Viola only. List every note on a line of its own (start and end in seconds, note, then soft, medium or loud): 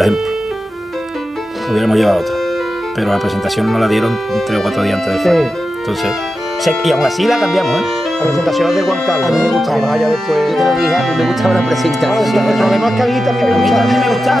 0.00 0.52 A4 medium
0.51 0.71 G4 medium
0.71 0.94 F4 medium
0.92 1.16 E4 medium
1.14 1.37 D4 medium
1.35 2.21 E4 medium
2.19 3.02 F4 medium
3.03 4.72 G4 medium
4.70 5.11 C4 medium
5.12 5.32 D4 medium
5.33 5.53 E4 medium
5.53 5.95 F4 medium
5.96 6.36 E4 medium
6.37 7.19 F4 medium
7.21 7.62 D4 medium
7.63 8.06 F4 medium
8.05 8.47 E4 medium
8.46 8.87 D4 medium
8.88 9.30 C4 medium
9.29 9.70 A#3 medium
9.71 10.13 A3 medium
10.12 10.54 G3 medium
10.54 12.19 C4 medium
12.23 13.06 A3 medium
13.06 14.39 B3 medium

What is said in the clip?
ejemplo. Hubiéramos llevado otra. Pero la presentación no la dieron tres o cuatro días antes del Sí. fallo. Entonces, y aún así la cambiamos, ¿eh? La presentación es de Juan Carlos. A mí me gustaba. Que no haya después... Yo te lo dije, a mí me gustaba la presentación. No, sí, el problema es que a mí también me A mí también me gustaba.